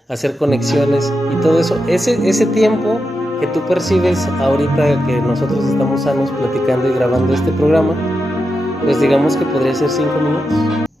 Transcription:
0.47 3.81 A#2 soft
0.47 1.29 C#4 soft
0.47 2.14 G#4 soft
1.33 2.69 F3 soft
1.33 1.75 C4 soft
1.75 2.18 A#3 soft
2.17 2.59 G#3 soft
2.17 3.81 G#3 soft
2.17 3.81 C#4 soft
2.17 3.00 F4 soft
2.17 3.81 A#4 soft
2.60 3.82 C4 soft
3.02 3.43 F4 soft
3.42 5.49 D#4 soft
3.84 7.10 F#2 soft
3.84 5.49 A#3 soft
4.67 5.98 C#3 soft
5.49 5.90 G#3 soft
5.49 7.09 G#3 soft
5.49 5.89 C#4 soft
5.49 7.10 C#4 soft
5.49 7.10 A#4 soft
5.90 6.31 C#4 soft
6.32 7.14 C4 soft
6.32 6.72 G#4 soft
6.73 7.13 F#4 soft
7.13 10.47 F#2 soft
7.13 7.55 A#3 soft
7.13 7.96 F4 soft
7.54 7.96 G#3 soft
7.95 9.32 F#3 soft
7.95 8.79 A#3 soft
7.95 8.37 D#4 soft
8.37 8.78 F#4 soft
8.79 10.47 A#3 soft
8.79 9.23 D#4 soft
8.79 10.47 D#4 soft
8.79 9.63 F#4 soft
8.79 10.47 A#4 soft
9.23 9.65 C#4 soft
9.64 10.50 C4 soft
9.64 10.07 F4 soft
10.07 10.49 D#4 soft
10.50 10.86 G#2 soft
10.50 10.86 A#3 soft
10.50 10.86 D#4 soft

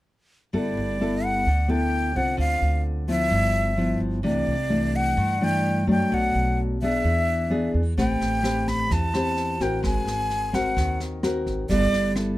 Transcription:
0.53 0.75 G1 medium
0.53 1.44 G3 soft
0.53 0.96 B3 soft
0.53 0.96 E4 medium
0.53 0.97 A4 medium
0.53 1.26 D5 medium
0.77 1.43 G1 medium
1.01 1.47 B3 soft
1.01 1.47 E4 medium
1.01 1.47 A4 medium
1.25 1.71 F#5 medium
1.46 2.12 D2 medium
1.46 2.36 D3 soft
1.68 2.12 B3 medium
1.68 2.12 E4 medium
1.68 2.12 A4 medium
1.68 2.18 G5 medium
2.15 2.37 C2 medium
2.15 3.05 C4 medium
2.15 3.05 F4 medium
2.15 3.06 A4 medium
2.15 2.39 F#5 medium
2.37 2.61 D2 medium
2.37 3.29 D3 soft
2.37 2.83 F5 medium
2.62 3.28 D2 medium
3.08 3.75 F3 soft
3.08 3.75 B3 medium
3.08 3.75 E4 medium
3.08 3.98 E5 loud
3.30 3.98 G1 medium
3.30 4.22 G2 soft
3.77 4.21 F3 medium
3.77 4.21 B3 medium
3.77 4.21 E4 medium
4.00 4.23 G1 medium
4.23 4.46 C2 medium
4.23 5.15 C3 medium
4.23 4.54 E3 soft
4.23 4.54 A3 soft
4.23 4.54 D4 medium
4.23 4.97 D5 medium
4.47 5.14 C2 medium
4.70 5.37 E3 medium
4.70 5.37 A3 soft
4.70 5.37 D4 medium
4.96 5.45 F#5 medium
5.17 6.08 G2 soft
5.17 5.84 G2 medium
5.41 5.84 E3 medium
5.41 5.84 A3 medium
5.41 5.85 D4 medium
5.41 5.89 G5 medium
5.87 6.09 F#2 medium
5.87 6.77 F#3 medium
5.87 6.77 A3 medium
5.87 6.78 D4 medium
5.87 6.15 G5 medium
6.12 6.33 B1 medium
6.12 7.02 B2 soft
6.12 6.59 F#5 medium
6.35 7.00 B1 medium
6.82 7.48 B3 medium
6.82 7.48 D4 medium
6.82 7.48 G#4 medium
6.82 7.70 E5 loud
7.04 7.70 E2 medium
7.04 7.95 E3 medium
7.50 7.80 B3 medium
7.50 7.81 D4 medium
7.50 7.81 G#4 medium
7.74 7.96 E2 medium
7.98 8.19 A1 medium
7.98 8.88 A3 soft
7.98 8.40 C4 medium
7.98 8.40 G4 soft
7.98 8.40 B4 medium
7.98 8.70 G5 medium
7.98 kick medium
7.98 snare soft
8.21 8.86 A1 medium
8.21 snare soft
8.43 9.09 C4 soft
8.43 9.10 G4 soft
8.43 9.10 B4 medium
8.43 cross-stick medium
8.43 snare soft
8.67 8.94 B5 medium
8.67 kick soft
8.67 snare soft
8.91 9.56 E2 medium
8.91 9.81 E3 soft
8.91 9.63 A5 medium
8.91 kick medium
8.91 snare soft
9.14 9.57 C4 medium
9.14 9.57 G4 medium
9.14 9.57 B4 medium
9.14 cross-stick medium
9.14 snare soft
9.37 snare soft
9.60 9.82 A1 medium
9.60 10.50 C4 medium
9.60 10.50 F#4 medium
9.60 10.50 A#4 medium
9.60 9.84 G5 medium
9.60 kick soft
9.60 snare soft
9.83 10.05 G#1 medium
9.83 10.74 G#3 soft
9.83 10.56 G#5 medium
9.83 kick soft
9.83 cross-stick soft
9.83 snare soft
10.05 10.72 G#1 medium
10.05 snare soft
10.30 snare soft
10.53 11.19 C4 medium
10.53 11.19 F#4 medium
10.53 11.19 A#4 medium
10.53 11.00 F#5 medium
10.53 kick soft
10.53 cross-stick medium
10.53 snare soft
10.77 11.42 D#2 medium
10.77 11.67 D#3 soft
10.77 kick medium
10.77 snare soft
11.00 snare soft
11.23 11.66 C4 medium
11.23 11.66 F#4 medium
11.23 11.66 A#4 medium
11.23 cross-stick medium
11.23 snare soft
11.46 11.68 G#1 medium
11.46 kick soft
11.46 snare soft
11.70 11.91 G1 medium
11.70 12.38 G3 soft
11.70 12.12 B3 soft
11.70 12.13 E4 soft
11.70 12.13 A4 medium
11.70 12.13 D5 loud
11.70 kick medium
11.70 snare soft
11.93 snare soft
12.15 12.38 B3 soft
12.15 12.38 E4 medium
12.15 12.38 A4 medium
12.15 cross-stick medium
12.15 snare soft

